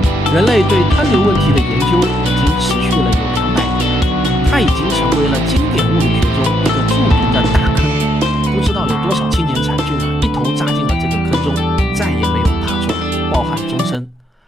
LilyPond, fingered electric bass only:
\new Staff \with { instrumentName = "Fingered electric bass" } { \clef bass \time 7/8 \key d \mixolydian \tempo 4 = 135 g,,2 g,,4 g,,8 | b,,2 b,,4. | b,,2 b,,4 b,,8 | a,,2 a,,4. |
a,,2 a,,4 a,,8 | d,2 a,,8 d,4 | d,8 d,4. d4. | e,2 b,,8 e,4 |
e,8 e,4. e4. | }